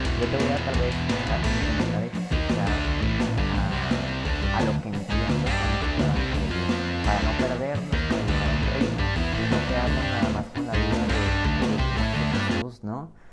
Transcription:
<<
  \new Staff \with { instrumentName = "Distorted electric guitar" } { \clef bass \time 4/4 \key d \lydian \tempo 4 = 171 <e, b, e>4 <e, b, e>8 <e, b, e>8 <e, b, e>4 <e, b, e>8 <e, b, e>8 | <a, e a>8 <d a d'>8 <a, e>8 r4 <dis bes dis'>8 <a, e>8 <d a d'>8~ | <d a d'>8 <a, e a>8 <a, e>8 <g, d g>8 <a, e>8 <c g c'>4. | <d a d'>8 <g d' g'>8 <d a>8 r4 <gis dis' gis'>8 <d a>8 <g d' g'>8~ |
<g d' g'>8 <d a d'>8 <d a>8 <c g c'>8 <d a>8 <f c' f'>4. | <a, e a>8 <d a d'>8 <a, e>8 r4 <dis bes dis'>8 <a, e>8 <d a d'>8~ | <d a d'>8 <a, e a>8 <a, e>8 <g d' g'>8 <e b e'>8 <a, e a>8 <d a d'>8 <c g c'>8 | <d a d'>8 <g d' g'>8 <d a>8 r4 <gis dis' gis'>8 <d a>8 <g d' g'>8~ |
<g d' g'>8 <d a d'>8 <d a>8 <c' g' c''>8 <a e' a'>8 <d a d'>8 <g d' g'>8 <f c' f'>8 | }
  \new Staff \with { instrumentName = "Picked electric bass" } { \clef bass \time 4/4 \key d \lydian e,,8 e,,8 e,,4 e,,8 e,,8 gis,,8 d,8 | a,,8 d,8 a,,8 r4 dis,8 a,,8 d,8~ | d,8 a,,8 a,,8 g,,8 a,,8 c,4. | d,8 g,8 d,8 r4 gis,8 d,8 g,8~ |
g,8 d,8 d,8 c,8 d,8 f,4. | a,,8 d,8 a,,8 r4 dis,8 a,,8 d,8~ | d,8 a,,8 a,,8 g,8 e,8 a,,8 d,8 c,8 | d,8 g,8 d,8 r4 gis,8 d,8 g,8~ |
g,8 d,8 d,8 c8 a,8 d,8 g,8 f,8 | }
  \new DrumStaff \with { instrumentName = "Drums" } \drummode { \time 4/4 <bd cymr>8 cymr8 <cymr sn>8 cymr8 <bd cymr>8 cymr8 <cymr sn>8 <bd cymr>8 | <cymc bd>8 bd8 <hho sn>4 hho8 bd8 <hho sn>8 <cymc bd>8 | bd8 bd8 <hho sn>8 bd8 <hho bd>4 <hho sn>4 | <hho bd>8 bd8 <hho sn>4 hho8 bd8 <hho sn>8 <cymc bd>8 |
bd8 bd8 <hho sn>8 bd8 <hho bd>4 <hho sn>4 | <cymc bd>8 bd8 <hho sn>4 hho8 bd8 <hho sn>8 <cymc bd>8 | bd8 bd8 <hho sn>8 bd8 <hho bd>4 <hho sn>8 bd8 | <hho bd>4 <hho sn>4 hho8 bd8 <hho sn>8 <cymc bd>8 |
bd8 bd8 <hho sn>8 bd8 <hho bd>4 sn8 sn8 | }
>>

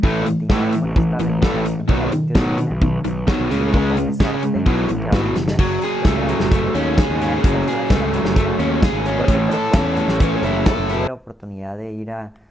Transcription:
<<
  \new Staff \with { instrumentName = "Overdriven electric guitar" } { \clef bass \time 4/4 \key fis \dorian \tempo 4 = 130 <a, e a>8 <a, e>8 <a, e a>8 <a, e>8 <a, e>8 <a, e>8 <a, e a>8 <a, e>8 | <b, dis fis>8 <b, dis>8 <b, dis fis>8 <b, dis>8 <b, dis>8 <b, dis>8 <b, dis fis>8 <cis gis cis'>8 | <cis gis cis'>8 <cis gis>8 <cis gis cis'>8 <cis gis>8 <b, e fis>8 <b, e>8 <b, e fis>8 <b, e>8 | fis8 gis'8 a8 fis8 a8 cis'8 gis'8 cis'8 |
fis8 gis'8 a8 fis8 a8 cis'8 gis'8 cis'8 | a,8 a'8 cis'8 a8 cis'8 e'8 a'8 e'8 | }
  \new Staff \with { instrumentName = "Picked electric bass" } { \clef bass \time 4/4 \key fis \dorian a,,8 r8 a,8. a,,8. a,,8 r16 a,,8 r16 | b,,8 r8 b,8. b,,8. b,,8 r16 b,,16 cis,8~ | cis,4 cis8. fis,16 b,,8 a,,8 gis,,8 fis,,8 | fis,,8 r8 cis,8. fis,,8. dis,8. dis,8. |
fis,,8 r8 cis,8. fis,,8. dis,8. gis,,8. | a,,8 r8 e,8. a,,8. fis,,8. fis,,8. | }
  \new DrumStaff \with { instrumentName = "Drums" } \drummode { \time 4/4 bd8 hh8 <bd sn>8 hh8 bd8 hh8 <bd sn>8 hh8 | bd8 hh8 <bd sn>8 hh8 bd8 hh8 <bd sn>8 hh8 | bd8 hh8 <bd sn>8 hh8 bd8 hh8 <bd sn>8 <hh sn>16 sn16 | <cymc bd>8 hh8 <hh bd sn>8 hh16 sn16 <hh bd>8 hh8 <hh bd sn>8 <hh sn>8 |
<hh bd>8 hh8 <hh bd sn>8 hh16 sn16 <hh bd>8 hh8 <hh bd sn>8 hh8 | <hh bd>8 hh8 <hh bd sn>8 hh16 sn16 <hh bd>8 hh8 <hh bd sn>8 <hh sn>8 | }
>>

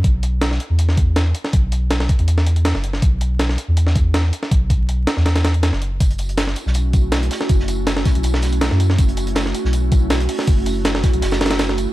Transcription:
<<
  \new Staff \with { instrumentName = "Sub bass" } { \clef bass \time 4/4 \key fis \minor \tempo 4 = 161 b,,4. r16 e,4.~ e,16 r8 | b,,4. r16 e,4. fis,,8. | b,,4. r16 e,4.~ e,16 r8 | b,,4. r16 e,4. fis,,8. |
fis,,4. r16 b,,4.~ b,,16 r8 | fis,,4. r16 b,,4. fis,8. | fis,,4. r16 b,,4.~ b,,16 r8 | fis,,4. r16 b,,16 fis,,4.~ fis,,16 r16 | }
  \new DrumStaff \with { instrumentName = "Drums" } \drummode { \time 4/4 <hh bd>8 hh8 <hh sn>16 sn16 hh8 hh16 sn16 <hh bd>8 <hh sn>8 hh16 sn16 | <hh bd>8 hh8 <hh sn>16 sn16 <hh bd>16 hh16 hh16 sn16 hh16 hh16 <hh sn>16 sn16 hh16 sn16 | <hh bd>8 hh8 <hh sn>16 sn16 hh8 hh16 sn16 <hh bd>8 <hh sn>8 hh16 sn16 | <hh bd>8 <hh bd>8 hh8 <hh sn>16 sn16 <hh sn>16 <hh sn>16 <hh sn>16 hh16 <hh sn>16 sn16 hh8 |
<hh bd tamb>16 hh16 <hh tamb>16 hh16 <hh sn tamb>16 sn16 <hh tamb>16 sn16 <hh tamb>8 <hh bd tamb>8 <hh sn tamb>16 hh16 <hh sn tamb>16 sn16 | <hh bd tamb>16 sn16 <hh tamb>8 <hh sn tamb>16 sn16 <hh bd sn tamb>16 hh16 <hh tamb>16 sn16 <hh sn tamb>16 hh16 <hh sn tamb>16 sn16 <hh tamb>16 sn16 | <hh bd tamb>16 hh16 <hh tamb>16 hh16 <hh sn tamb>16 sn16 <hh tamb>16 sn16 <hh tamb>8 <hh bd tamb>8 <hh sn tamb>16 hh16 <hh hho>16 sn16 | <hh bd tamb>8 <hh tamb>8 <hh sn tamb>16 sn16 <hh bd sn tamb>16 hh16 <hh sn tamb>16 <sn tamb>16 <hh sn tamb>32 <hh sn>32 <hh sn tamb>16 <hh sn tamb>16 sn16 <hh tamb>8 | }
>>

